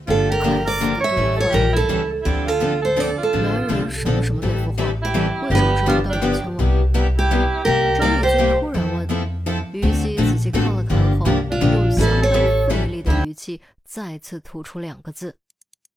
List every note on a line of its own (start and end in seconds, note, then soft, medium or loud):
0.07 0.95 G1 medium
0.07 0.29 D3 medium
0.07 0.29 F3 medium
0.07 0.29 A#3 medium
0.07 0.29 D4 medium
0.07 0.29 F4 medium
0.07 0.30 G4 medium
0.07 0.31 A4 medium
0.29 0.64 G4 medium
0.29 0.65 A#4 medium
0.44 0.55 D3 medium
0.44 0.55 F3 medium
0.44 0.55 A#3 medium
0.44 0.56 D4 medium
0.44 0.56 G4 medium
0.65 1.00 A#4 medium
0.65 1.01 D5 medium
0.80 0.92 D3 medium
0.80 0.92 F3 medium
0.80 0.92 A#3 medium
0.80 0.92 D4 medium
0.80 0.92 G4 medium
1.00 1.35 C#5 medium
1.00 1.37 E5 loud
1.16 1.45 A1 medium
1.16 1.38 E3 medium
1.16 1.38 G3 soft
1.16 1.39 C#4 medium
1.16 1.38 E4 medium
1.16 1.39 A4 medium
1.36 1.49 A4 medium
1.40 1.52 C#5 medium
1.50 1.84 A#1 medium
1.50 1.64 E3 medium
1.50 1.64 G3 medium
1.50 1.64 C#4 medium
1.50 1.64 E4 medium
1.50 1.72 G4 medium
1.50 1.64 A4 medium
1.54 1.74 A#4 medium
1.73 2.08 E4 medium
1.73 2.10 A4 medium
1.89 2.20 C#2 medium
1.89 2.00 E3 medium
1.89 2.00 G3 medium
1.89 2.00 C#4 medium
1.89 2.00 E4 medium
1.89 2.01 A4 medium
2.22 3.12 D2 medium
2.22 2.47 D3 medium
2.22 2.47 F3 medium
2.22 2.47 C4 medium
2.22 2.47 D4 medium
2.22 2.48 E4 medium
2.22 2.48 G4 medium
2.26 2.47 A4 medium
2.46 2.81 F4 medium
2.46 2.84 A4 medium
2.61 2.73 D3 medium
2.61 2.73 F3 medium
2.61 2.73 C4 medium
2.61 2.73 D4 medium
2.61 2.73 A4 medium
2.82 2.97 A4 medium
2.82 3.00 C5 medium
2.96 3.08 D3 medium
2.96 3.08 F3 medium
2.96 3.09 C4 medium
2.96 3.09 D4 medium
2.96 3.17 A4 medium
2.96 3.09 A4 medium
2.96 3.22 D5 medium
3.18 4.01 F4 medium
3.23 4.04 A4 medium
3.33 3.63 A1 medium
3.33 3.55 D3 medium
3.33 3.55 F3 medium
3.33 3.55 C4 medium
3.33 3.55 D4 medium
3.33 3.56 A4 medium
3.69 4.00 C2 medium
3.69 3.81 D3 medium
3.69 3.81 F3 medium
3.69 3.81 C4 medium
3.69 3.81 D4 medium
3.69 3.81 A4 medium
4.05 4.36 A#1 medium
4.05 4.17 D3 medium
4.05 4.18 F3 medium
4.05 4.18 C4 medium
4.05 4.18 D4 medium
4.05 4.18 A4 medium
4.42 5.29 A1 medium
4.42 4.63 E3 medium
4.42 4.64 G3 medium
4.42 4.64 C4 medium
4.42 4.64 E4 medium
4.42 4.64 A4 medium
4.78 4.89 E3 medium
4.78 4.89 G3 medium
4.78 4.89 C4 medium
4.78 4.90 E4 medium
4.78 4.90 A4 medium
5.02 5.48 E4 medium
5.02 5.54 G4 medium
5.14 5.26 E3 medium
5.14 5.26 G3 medium
5.14 5.26 C4 medium
5.14 5.26 E4 medium
5.14 5.26 A4 medium
5.50 6.37 G1 medium
5.50 5.72 D3 medium
5.50 5.72 F3 medium
5.50 5.72 B3 medium
5.50 5.72 D4 medium
5.50 5.72 G4 medium
5.50 5.84 G4 medium
5.55 5.86 B4 loud
5.86 5.98 D3 medium
5.86 5.98 F3 medium
5.86 5.98 B3 medium
5.86 5.98 D4 medium
5.86 5.98 F4 medium
5.86 5.98 G4 medium
5.86 5.95 A4 medium
6.10 6.43 D4 medium
6.10 6.45 G4 medium
6.22 6.33 D3 medium
6.22 6.33 F3 medium
6.22 6.34 B3 medium
6.22 6.34 D4 medium
6.22 6.34 G4 loud
6.59 7.45 C2 medium
6.59 6.80 C3 medium
6.59 6.80 G3 medium
6.59 6.80 B3 medium
6.59 6.80 E4 medium
6.59 6.81 G4 medium
6.94 7.06 C3 medium
6.94 7.06 G3 medium
6.94 7.06 B3 medium
6.94 7.06 E4 medium
6.94 7.06 G4 medium
7.18 7.64 E4 medium
7.18 7.64 G4 medium
7.31 7.42 C3 medium
7.31 7.42 G3 medium
7.31 7.42 B3 medium
7.31 7.43 E4 medium
7.31 7.43 G4 loud
7.64 8.53 C2 medium
7.64 7.88 C3 medium
7.64 7.88 G3 medium
7.64 7.88 A#3 medium
7.64 7.88 E4 medium
7.64 7.99 G4 medium
7.64 7.88 G4 medium
7.64 8.01 A#4 medium
8.00 8.14 C3 medium
8.00 8.14 G3 medium
8.00 8.14 A#3 medium
8.00 8.14 E4 medium
8.00 8.14 G4 medium
8.00 8.22 A#4 medium
8.00 8.23 D5 loud
8.23 8.58 G4 medium
8.23 8.58 C5 medium
8.39 8.50 C3 medium
8.39 8.50 G3 medium
8.39 8.50 A#3 medium
8.39 8.51 E4 medium
8.39 8.51 G4 medium
8.74 9.61 F2 medium
8.74 8.96 F3 medium
8.74 8.96 C4 medium
8.74 8.96 E4 medium
8.74 8.96 A4 medium
9.09 9.21 F3 medium
9.09 9.22 C4 medium
9.09 9.22 E4 medium
9.09 9.22 A4 medium
9.46 9.58 F3 medium
9.46 9.58 C4 medium
9.46 9.58 E4 loud
9.46 9.58 A4 medium
9.82 10.11 D2 medium
9.82 10.04 D3 medium
9.82 10.04 A3 medium
9.82 10.04 C4 medium
9.82 10.04 F#4 medium
9.82 10.04 A4 medium
10.18 10.49 A#1 medium
10.18 10.29 D3 medium
10.18 10.30 A3 medium
10.18 10.30 C4 medium
10.18 10.30 F#4 medium
10.18 10.30 A4 loud
10.53 10.84 A1 medium
10.53 10.66 D3 medium
10.53 10.66 A3 medium
10.53 10.66 C4 medium
10.53 10.66 F#4 medium
10.53 10.66 A4 loud
10.90 11.19 G1 medium
10.90 11.11 D3 medium
10.90 11.12 F3 medium
10.90 11.12 A#3 medium
10.90 11.12 D4 medium
10.90 11.12 G4 medium
11.25 11.56 C2 medium
11.25 11.37 D3 medium
11.25 11.37 F3 medium
11.25 11.38 A#3 medium
11.25 11.38 D4 loud
11.25 11.38 G4 medium
11.50 11.96 D4 medium
11.50 11.96 F4 medium
11.61 11.92 A#1 medium
11.61 11.73 D3 medium
11.61 11.73 F3 medium
11.61 11.73 A#3 medium
11.61 11.74 D4 medium
11.61 11.74 G4 medium
11.97 12.84 A1 medium
11.97 12.20 E3 medium
11.97 12.20 G3 medium
11.97 12.20 C#4 medium
11.97 12.20 E4 medium
11.97 12.21 E4 medium
11.97 12.20 A4 medium
11.97 12.21 A4 medium
12.21 12.67 A4 medium
12.21 12.68 C#5 medium
12.34 12.45 E3 medium
12.34 12.46 G3 medium
12.34 12.46 C#4 medium
12.34 12.46 E4 medium
12.34 12.46 A4 medium
12.70 12.82 E3 medium
12.70 12.82 G3 medium
12.70 12.82 C#4 medium
12.70 12.82 E4 medium
12.70 12.82 A4 medium
13.06 13.25 D2 medium
13.06 13.25 D3 medium
13.06 13.25 F3 medium
13.06 13.25 C4 medium
13.06 13.25 D4 medium
13.06 13.25 E4 medium
13.06 13.25 A4 medium
13.10 13.25 G4 medium